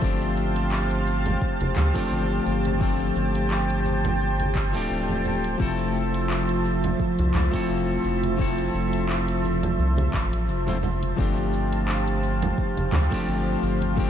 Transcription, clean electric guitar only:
0.00 1.90 F3 medium
0.00 1.91 A3 medium
0.00 1.91 C4 medium
0.00 1.92 D4 medium
0.04 1.92 G4 medium
1.94 2.76 F3 medium
1.94 2.77 A3 medium
1.94 2.77 C4 medium
1.94 2.78 D4 medium
1.98 2.78 G4 medium
2.79 4.69 F3 medium
2.79 4.69 A3 medium
2.79 4.70 C4 medium
2.79 4.71 D4 medium
2.79 4.71 G4 medium
4.73 5.55 F3 medium
4.73 5.56 A3 medium
4.73 5.56 C4 medium
4.73 5.57 D4 medium
4.77 5.57 G4 medium
5.58 7.48 F3 medium
5.58 7.48 A3 medium
5.58 7.49 C4 medium
5.58 7.49 E4 medium
5.62 7.50 A4 medium
7.51 8.34 F3 medium
7.51 8.35 A3 medium
7.51 8.35 C4 medium
7.51 8.36 E4 medium
7.56 8.36 A4 medium
8.37 10.27 F3 medium
8.37 10.28 A3 medium
8.37 10.28 C4 medium
8.37 10.29 E4 medium
8.41 10.29 A4 medium
10.67 10.76 F3 medium
10.67 10.76 A3 medium
10.67 10.77 C4 medium
10.67 10.77 E4 medium
10.67 10.77 C5 medium
11.16 13.06 F3 medium
11.16 13.07 A3 medium
11.16 13.07 C4 medium
11.16 13.08 D4 medium
11.16 13.08 G4 medium
13.10 13.93 F3 medium
13.10 13.93 A3 medium
13.10 13.94 C4 medium
13.10 13.94 D4 medium
13.14 13.95 G4 medium
13.95 14.09 F3 medium
13.95 14.09 A3 medium
13.95 14.09 C4 medium
13.95 14.09 D4 medium
14.00 14.09 G4 medium

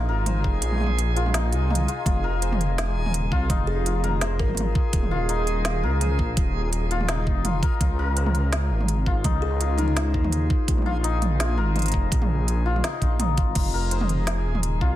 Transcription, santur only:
0.00 1.34 D#4 loud
0.00 1.16 F4 medium
0.00 0.26 C5 medium
0.09 2.23 A#4 loud
0.27 2.41 C5 medium
1.16 1.52 F4 loud
1.34 1.70 D#4 loud
1.52 1.88 F4 medium
1.70 3.49 D#4 medium
1.88 2.05 F4 medium
2.06 3.31 F4 medium
2.24 4.03 A#4 loud
2.42 4.21 C5 medium
3.32 3.86 F4 loud
3.50 5.29 D#4 loud
3.86 5.11 F4 medium
4.04 5.83 A#4 loud
4.21 6.01 C5 medium
5.11 5.65 F4 loud
5.29 7.09 D#4 loud
5.66 6.91 F4 medium
5.83 7.62 A#4 loud
6.01 8.16 C5 medium
6.91 7.45 F4 loud
7.09 9.24 D#4 loud
7.45 7.81 F4 medium
7.63 7.99 A#4 loud
7.81 9.06 F4 medium
7.99 9.78 A#4 loud
8.17 9.96 C5 medium
9.07 9.60 F4 loud
9.25 11.03 D#4 loud
9.60 10.86 F4 medium
9.78 11.57 A#4 loud
9.96 11.75 C5 medium
10.86 11.39 F4 loud
11.04 12.83 D#4 loud
11.40 12.65 F4 medium
11.58 13.73 A#4 loud
11.75 13.91 C5 medium
12.66 13.01 F4 loud
12.84 13.19 D#4 loud
13.02 13.37 F4 medium
13.20 14.96 D#4 medium
13.38 13.55 F4 medium
13.56 14.81 F4 medium
13.74 14.96 A#4 loud
13.92 14.96 C5 medium
14.81 14.96 F4 loud

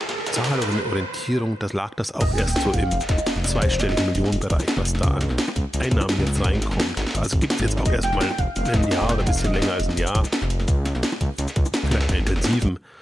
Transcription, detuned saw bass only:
0.09 0.17 C#2 loud
0.27 0.35 C#2 medium
0.54 0.78 C#2 loud
2.21 2.46 F1 loud
2.48 2.55 D#1 medium
2.74 2.82 F1 medium
2.91 3.00 F1 loud
3.09 3.17 F1 medium
3.36 3.61 F1 loud
3.62 3.88 F1 loud
3.89 3.96 D#1 loud
4.15 4.23 F1 medium
4.33 4.41 F1 loud
4.50 4.59 F1 medium
4.77 5.02 F1 loud
5.03 5.29 C#2 loud
5.30 5.38 B1 loud
5.56 5.65 C#2 medium
5.74 5.82 C#2 loud
5.91 6.00 C#2 medium
6.18 6.43 C#2 loud
6.44 6.70 G#1 loud
6.71 6.79 F#1 medium
6.97 7.06 G#1 medium
7.15 7.23 G#1 loud
7.33 7.41 G#1 medium
7.60 7.84 G#1 loud
7.86 8.11 F1 loud
8.12 8.20 D#1 loud
8.38 8.47 F1 medium
8.56 8.65 F1 loud
8.74 8.82 F1 medium
9.01 9.26 F1 loud
9.27 9.52 F1 loud
9.54 9.61 D#1 medium
9.80 9.88 F1 medium
9.97 10.06 F1 loud
10.15 10.23 F1 medium
10.42 10.67 F1 loud
10.68 10.93 C#2 loud
10.95 11.02 B1 loud
11.21 11.29 C#2 medium
11.38 11.47 C#2 loud
11.56 11.65 C#2 medium
11.83 12.08 C#2 loud
12.09 12.35 G#1 loud
12.36 12.43 F#1 loud
12.62 12.69 G#1 medium

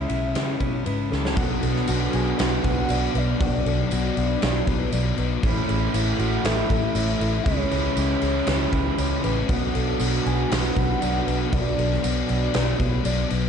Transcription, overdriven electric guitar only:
0.00 0.35 E3 medium
0.08 0.61 G#3 medium
0.08 0.60 C#4 medium
0.08 0.59 E4 medium
0.60 0.85 G#3 medium
0.60 0.86 C#4 medium
0.60 0.86 E4 medium
0.85 1.35 E3 medium
0.85 1.36 G#3 medium
0.85 1.36 C#4 medium
0.85 1.36 E4 medium
1.36 5.43 B2 medium
1.36 5.43 F#3 medium
1.36 5.44 B3 medium
1.36 5.44 D4 medium
1.36 5.45 F#4 medium
5.43 7.45 A2 medium
5.43 7.45 E3 medium
5.43 7.46 A3 medium
5.43 7.47 C#4 medium
5.43 7.47 E4 medium
7.45 9.48 C#3 medium
7.45 9.49 E3 medium
7.45 9.50 G#3 medium
7.45 9.50 C#4 medium
7.45 9.50 E4 medium
9.49 13.49 B2 medium
9.49 13.49 F#3 medium
9.49 13.49 B3 medium
9.49 13.49 D4 medium
9.49 13.49 F#4 medium

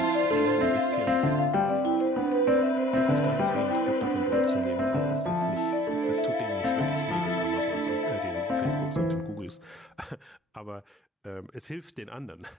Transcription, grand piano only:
0.31 0.50 A3 medium
0.61 0.81 C4 medium
1.07 1.28 C4 medium
1.23 1.43 D3 medium
1.54 1.74 G3 medium
2.16 2.36 B3 medium
2.47 2.67 C4 medium
2.93 3.13 C4 medium
3.08 3.29 D3 medium
3.39 3.60 G3 medium
4.01 4.21 B3 medium
4.33 4.53 C4 medium
4.79 4.99 C4 medium
4.94 5.14 D3 medium
5.25 5.45 F3 medium
5.87 6.07 A3 medium
6.64 6.84 C4 medium
6.80 7.00 D3 medium
7.11 7.31 F3 medium
7.72 7.93 A3 soft
8.50 8.70 C4 medium
8.65 8.85 D3 soft
8.96 9.10 E3 medium

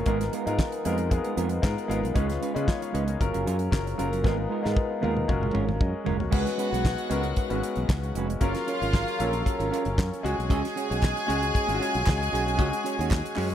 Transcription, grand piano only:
0.06 0.42 G#3 medium
0.06 0.42 B3 medium
0.06 0.42 D#4 medium
0.06 0.42 F4 medium
0.06 0.43 A#4 medium
0.46 0.81 G#3 medium
0.46 0.81 B3 medium
0.46 0.81 D#4 medium
0.46 0.81 F4 medium
0.46 0.82 A#4 loud
0.85 1.08 G#3 medium
0.85 1.09 B3 medium
0.85 1.09 D#4 medium
0.85 1.09 F4 medium
0.85 1.09 A#4 loud
1.10 1.58 G#3 medium
1.10 1.58 B3 medium
1.10 1.58 D#4 medium
1.10 1.58 F4 medium
1.10 1.18 G#4 medium
1.18 1.61 A#4 medium
1.62 1.86 G#3 medium
1.62 1.86 B3 medium
1.62 1.87 D#4 medium
1.62 1.87 F4 medium
1.62 1.87 A#4 medium
1.88 2.12 G#3 medium
1.88 2.13 B3 medium
1.88 2.13 D#4 medium
1.88 2.13 F4 medium
1.88 2.13 A#4 medium
2.15 2.51 G#3 medium
2.15 2.51 B3 medium
2.15 2.51 C#4 medium
2.15 2.51 F4 medium
2.15 2.52 B4 medium
2.55 2.89 G#3 medium
2.55 2.90 B3 medium
2.55 2.90 C#4 medium
2.55 2.90 F4 medium
2.55 2.68 B4 medium
2.67 2.81 A#4 soft
2.67 2.81 C#5 medium
2.82 2.94 C#5 medium
2.82 2.93 F5 medium
2.94 3.07 B4 soft
2.94 3.07 D#5 medium
3.09 3.20 A#4 medium
3.09 3.33 C#5 medium
3.19 3.67 F#3 medium
3.19 3.67 A#3 medium
3.19 3.67 C#4 medium
3.19 3.67 F4 medium
3.19 3.67 A#4 medium
3.71 3.95 F#3 medium
3.71 3.95 A#3 medium
3.71 3.95 C#4 medium
3.71 3.96 F4 medium
3.71 3.96 A#4 medium
3.98 4.21 F#3 medium
3.98 4.22 A#3 medium
3.98 4.22 C#4 medium
3.98 4.22 F4 medium
3.98 4.22 A#4 medium
4.24 4.59 G#3 medium
4.24 4.60 B3 medium
4.24 4.60 D#4 medium
4.24 4.60 F4 medium
4.24 4.60 A#4 medium
4.63 4.98 G#3 medium
4.63 4.98 B3 medium
4.63 4.98 D#4 medium
4.63 4.99 F4 medium
4.63 4.99 A#4 medium
5.02 5.26 G#3 medium
5.02 5.26 B3 medium
5.02 5.26 D#4 medium
5.02 5.26 F4 medium
5.02 5.26 A#4 medium
5.28 5.75 G#3 medium
5.28 5.76 C#4 medium
5.28 5.55 F4 medium
5.28 5.55 F#4 medium
5.28 5.55 A#4 medium
5.81 6.06 D#5 medium
6.06 6.19 A#4 medium
6.06 6.20 C#5 medium
6.20 6.32 F#4 medium
6.20 6.32 A#4 medium
6.32 7.03 G#3 medium
6.32 7.03 B3 medium
6.32 7.03 C#4 medium
6.32 7.04 F#4 medium
6.32 6.40 A#4 medium
6.40 7.07 B4 medium
7.10 7.46 G#3 medium
7.10 7.46 B3 medium
7.10 7.47 C#4 medium
7.10 7.47 F#4 medium
7.10 7.47 A#4 medium
7.50 8.32 G#3 medium
7.50 8.32 B3 medium
7.50 8.32 C#4 medium
7.50 8.33 F#4 medium
7.50 8.33 B4 medium
8.40 9.12 F#3 medium
8.40 9.12 A#3 medium
8.40 9.12 C#4 medium
8.40 9.12 F4 medium
8.40 9.12 A#4 medium
9.18 10.13 F#3 medium
9.18 10.14 A#3 medium
9.18 10.14 C#4 medium
9.18 10.14 F4 medium
9.18 9.27 A4 medium
9.27 10.17 A#4 medium
10.23 11.18 G#3 medium
10.23 11.18 C#4 medium
10.23 11.18 F#4 medium
11.27 11.63 G#3 medium
11.27 11.64 C#4 medium
11.27 11.64 F#4 medium
11.67 12.49 G#3 medium
11.67 12.50 C#4 medium
11.67 11.75 F4 medium
11.75 12.53 F#4 medium
12.58 13.29 G#3 medium
12.58 13.29 C#4 medium
12.58 13.29 F#4 loud
13.36 13.54 G#3 medium
13.36 13.54 C#4 medium
13.36 13.54 F#4 medium

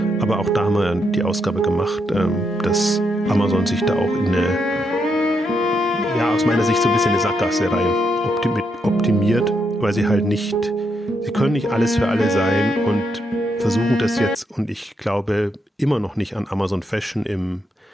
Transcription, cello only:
2.14 3.27 G#3 medium
3.25 3.55 C4 medium
3.53 4.09 A#3 medium
4.07 4.35 C4 medium
4.35 4.46 C4 medium
4.46 4.92 C#4 medium
4.91 5.47 D#4 medium
5.46 6.04 F4 medium
6.03 6.52 D#4 medium
6.51 6.58 G#4 medium
6.56 7.44 F4 loud
7.42 7.69 D#4 medium
7.70 8.51 F4 medium
11.35 11.48 G#3 medium
11.64 12.21 A#3 medium
12.20 12.77 C#4 medium
12.76 13.18 A#3 medium
13.59 14.18 A#3 medium
14.17 14.35 C#4 medium

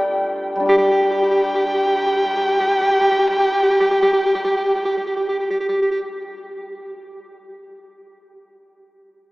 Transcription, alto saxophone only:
0.69 0.78 G4 medium
0.78 0.89 G4 medium
0.91 1.01 G4 medium
1.02 1.10 G4 medium
1.11 1.21 G4 medium
1.23 1.30 G4 medium
1.31 1.42 G4 medium
1.43 1.53 G4 medium
1.55 1.65 G4 medium
1.66 1.73 G4 medium
1.74 1.84 G4 medium
1.87 1.95 G4 medium
1.96 2.06 G4 medium
2.06 2.16 G4 medium
2.16 2.25 G4 medium
2.25 2.36 G4 medium
2.37 2.47 G4 medium
2.48 2.58 G4 medium
2.60 2.67 G4 medium
2.67 2.78 G4 medium
2.81 2.90 G4 medium
2.91 3.00 G4 medium
3.00 3.10 G4 medium
3.11 3.18 G4 medium
3.19 3.29 G4 medium
3.30 3.38 G4 medium
3.39 3.50 G4 medium
3.52 3.62 G4 medium
3.63 3.70 G4 medium
3.70 3.80 G4 medium
3.80 3.90 G4 medium
3.91 4.02 G4 medium
4.02 4.13 G4 medium
4.13 4.23 G4 medium
4.26 4.34 G4 medium
4.35 4.44 G4 medium
4.45 4.54 G4 medium
4.56 4.64 G4 medium
4.65 4.75 G4 medium
4.75 4.85 G4 medium
4.85 4.95 G4 medium
4.97 5.06 G4 medium
5.06 5.16 G4 medium
5.16 5.26 G4 medium
5.28 5.38 G4 medium
5.40 5.48 G4 medium
5.50 5.59 G4 medium
5.60 5.68 G4 medium
5.68 5.78 G4 medium
5.82 5.90 G4 medium
5.91 6.00 G4 medium

